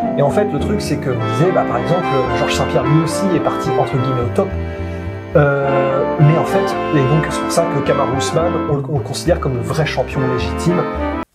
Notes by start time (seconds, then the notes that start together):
Already playing: C3 A3
0.01 C3 G3 B3 E4 E5
0.19 muted upright bass stroke
0.29 G2 G5
0.58 E2 D3 F3 G#3
0.85 F2
1.08 D5
1.13 A1 C3 G3 A3 C4 E4
1.18 C4 G4 A4 E5
1.40 C2
1.44 E3 G3 A3 C4 E4 G4 C5
1.68 B1 G3 C4 E4 G4 A4
1.73 E5
1.96 C2 E4 A4 C5 G5
2.01 C4 E4 G4
2.23 D2 F3 A3 D4 A4 C5 F5
2.27 A3 C4 F4
2.52 E2
2.79 F2 C4 E4 F4 A4 E5
3.03 G2 C5
3.09 F3 A3 C4 D4 F4 A4 D5
3.35 A2 G3 C4 E4 G4 A4 E5
3.63 B2 C4 E4 G4 A4 C5 G5
3.81 D4 F4 G4 B4 F5
3.92 C3 G3 C4 E4 G4 A4 E5
4.21 G2
4.50 E2
4.78 F2
5.05 G2
5.32 E2
5.49 muted upright bass stroke
5.61 D2 F3 A3 C4 D4 F4 A4 C5 F5
5.88 C2 F3 A3 C4 D4 F4 A4 D5
6.16 B1 A3 C4 D4 F4 A4 C5 F5
6.43 A#1 A3 C4 F4 G4 C5 D5 G5
6.69 A1 A3 C4 D4 F4 A4 C5 F5
7.00 C2
7.25 D2 A3 C4 D4 E4 A4 C5 E5
7.54 E2 F3 A3 C4 D4 F4 A4 D5
7.81 F2 A3 C4 D4 E4 A4 C5 E5
8.11 G2 E4 G4 A4 C5 G5
8.28 A3 C4 D4 F4 A4 C5 F5
8.38 F2 A3 C4 D4 E4 A4 C5 E5
8.68 C3
8.96 A2 C3 G3 A3 E4
9.25 D2
9.54 E2
9.81 C2
10.10 F2 C3 D#3 F3 A3 D#4
10.14 F4 C5 D#5 A5
10.37 D#2 A3 C4 F4
10.42 D#4 A4 C5 F5
10.64 C2 A3 C4 D#4 A4
10.68 F4 D#5
10.93 D2 B3 D4 D#4 G4 D5
11.10 G#3 B3 D4 E4 G#4 B4 E5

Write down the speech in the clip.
Et en fait, le truc, c'est qu'on disait, bah, par exemple, Georges Saint-Pierre, lui aussi, est parti, entre guillemets, au top. Euh, mais en fait, et donc, c'est pour ça que Kamaru Usman, on, on le considère comme le vrai champion légitime.